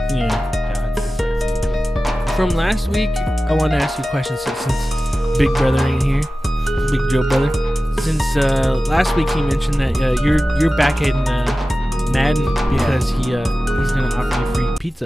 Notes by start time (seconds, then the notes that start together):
Already playing: D1 F#5
0.00 D#5
0.09 closed hi-hat
0.20 F1 F5
0.31 clap, closed hi-hat
0.53 D#1 D#5, closed hi-hat
0.75 closed hi-hat
0.97 cross-stick, open hi-hat
1.19 D#1 A#4, closed hi-hat
1.41 D#5, closed hi-hat
1.48 closed hi-hat
1.55 closed hi-hat
1.63 D#1, closed hi-hat
1.74 D#5
1.85 closed hi-hat
1.96 D#1 D5
2.06 clap, closed hi-hat
2.28 D#5, clap, closed hi-hat
2.50 D#1, closed hi-hat
2.72 closed hi-hat
2.83 D#2
2.94 D#1 D#5, closed hi-hat
3.16 F#5, closed hi-hat
3.27 A#1
3.38 closed hi-hat
3.49 D#5
3.60 closed hi-hat
3.71 F5
3.82 clap, closed hi-hat
3.89 closed hi-hat
3.96 closed hi-hat
4.04 D#5, closed hi-hat
4.25 A#4, closed hi-hat
4.47 cross-stick, clap, closed hi-hat
4.58 clap
4.69 D#1 A#5, closed hi-hat, crash
4.91 A#4 D#6, closed hi-hat
4.98 closed hi-hat
5.06 closed hi-hat
5.13 D#1, closed hi-hat
5.24 D#6
5.35 F1, closed hi-hat
5.46 D#1 D6
5.57 clap, closed hi-hat
5.68 D#2
5.79 D#6, clap, closed hi-hat
6.01 D#1, closed hi-hat
6.22 closed hi-hat
6.44 D#1 D#6, closed hi-hat
6.66 G#4 F#6, closed hi-hat
6.77 D1
6.88 closed hi-hat
6.99 D#6
7.10 closed hi-hat
7.21 F1 F6
7.32 A#4, clap, closed hi-hat
7.54 D#1 D#6, closed hi-hat
7.76 closed hi-hat
7.98 cross-stick, open hi-hat
8.20 D#1 A#5, closed hi-hat
8.42 A#4 D#6, closed hi-hat
8.49 closed hi-hat
8.56 closed hi-hat
8.63 D#1, closed hi-hat
8.74 D#6
8.85 closed hi-hat
8.96 D#1 D6
9.07 clap, closed hi-hat
9.29 D#6, clap, closed hi-hat
9.51 D#1, closed hi-hat
9.73 closed hi-hat
9.84 D#2
9.95 D#1 D#6, closed hi-hat
10.16 D5 F#6, closed hi-hat
10.28 A#1
10.38 closed hi-hat
10.49 D#6
10.60 closed hi-hat
10.71 F6
10.82 clap, closed hi-hat
10.90 closed hi-hat
10.97 closed hi-hat
11.04 F#1 D#5 D#6, closed hi-hat
11.26 A#5, closed hi-hat
11.48 cross-stick, clap, closed hi-hat
11.59 clap
11.70 D#1 D#3 F#3 A#3 F#4 A#5, closed hi-hat
11.92 A#4 D#6, closed hi-hat
11.99 closed hi-hat
12.07 closed hi-hat
12.14 D#1, closed hi-hat
12.25 D#6
12.36 F1, closed hi-hat
12.47 D#1 D6
12.58 clap, closed hi-hat
12.69 D#2
12.79 D#6, clap, closed hi-hat
13.01 D#1, closed hi-hat
13.23 closed hi-hat
13.45 D#1 D#6, closed hi-hat
13.67 G#4 F#6, closed hi-hat
13.78 D1
13.89 closed hi-hat
14.00 D#6
14.11 closed hi-hat
14.22 F1 F6
14.33 A#4, clap, closed hi-hat
14.55 D#1 D#6, closed hi-hat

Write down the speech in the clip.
Yeah. Yeah, I have to take breaks in between. From last week, I want to ask you a question since, since Big Brother ain't here, Big Joe Brother. Since uh, last week he mentioned that uh, you're you're back in uh, Madden Yeah. because he uh, he's gonna offer you free pizza.